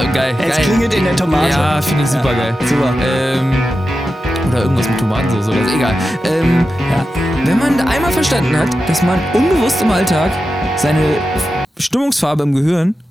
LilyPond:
<<
  \new Staff \with { instrumentName = "Transistor combo organ" } { \time 4/4 \key fis \major \tempo 4 = 164 <fis' ais' dis''>1~ | <fis' ais' dis''>1 | <fis' ais' dis''>1~ | <fis' ais' dis''>1 |
<fis' ais' cis''>1~ | <fis' ais' cis''>1 | <fis' ais' cis''>1~ | <fis' ais' cis''>1 | }
  \new Staff \with { instrumentName = "Overdriven electric guitar" } { \time 4/4 \key fis \major fis,8 r4 b,8 fis,8 cis8 r8 e8 | fis,8 fis,8 a,8 r8 fis,8 r8 b,4 | fis,8 r4 b,8 fis,8 cis8 r8 e8 | fis,8 fis,8 a,8 r8 fis,8 r8 b,4 |
fis,8 r4 b,8 fis,8 cis8 r8 e8 | bis,4. cis8 fis8 cis8 b,4 | <fis ais cis' fis'>8 <ais cis' fis'>8 <fis ais cis' fis'>8 <fis ais cis' fis'>8 <fis ais cis' fis'>8 <fis ais cis' fis'>8 <fis ais cis' fis'>8 <ais cis' fis'>8 | <fis ais cis' fis'>8 <ais cis' fis'>8 <fis ais cis' fis'>8 <fis ais cis' fis'>8 <fis ais cis' fis'>8 <fis ais cis' fis'>8 <fis ais cis' fis'>8 <ais cis' fis'>8 | }
  \new Staff \with { instrumentName = "Picked electric bass" } { \clef bass \time 4/4 \key fis \major fis,,8 r4 b,,8 fis,,8 cis,8 r8 e,8 | fis,,8 fis,,8 a,,8 r8 fis,,8 r8 b,,4 | fis,,8 r4 b,,8 fis,,8 cis,8 r8 e,8 | fis,,8 fis,,8 a,,8 r8 fis,,8 r8 b,,4 |
fis,,8 r4 b,,8 fis,,8 cis,8 r8 e,8 | bis,,4. cis,8 fis,8 cis,8 b,,4 | fis,,8 fis,,8 fis,,8 fis,,8 fis,,4 fis,,8 fis,,8 | fis,,8 fis,,8 fis,,8 fis,,8 fis,,8 fis,,8 fis,,8 cis,8 | }
  \new DrumStaff \with { instrumentName = "Drums" } \drummode { \time 4/4 <bd cymr>8 cymr8 <cymr sn>8 <bd cymr>8 <bd cymr>8 cymr8 <cymr sn>8 <bd cymr>8 | <bd cymr>8 cymr8 <cymr sn>8 cymr8 <bd cymr>8 cymr8 <cymr sn>8 cymr8 | <cymc bd>8 cymr8 <cymr sn>8 <bd cymr>8 <bd cymr>8 cymr8 <cymr sn>8 <bd cymr>8 | <bd cymr>8 cymr8 <cymr sn>8 cymr8 <bd cymr>8 cymr8 <cymr sn>8 cymr8 |
<bd cymr>8 cymr8 <cymr sn>8 <bd cymr>8 <bd cymr>8 cymr8 <cymr sn>8 <bd cymr>8 | <bd cymr>8 cymr8 <cymr sn>8 <bd cymr>8 <bd cymr>8 cymr8 sn8 tomfh8 | <bd tomfh>8 tomfh8 <bd sn tomfh>8 tomfh8 <bd tomfh>8 tomfh8 <bd sn tomfh>8 tomfh8 | <bd tomfh>8 tomfh8 <bd sn tomfh>8 tomfh8 <bd tomfh>8 tomfh8 <bd sn tomfh>8 tomfh8 | }
>>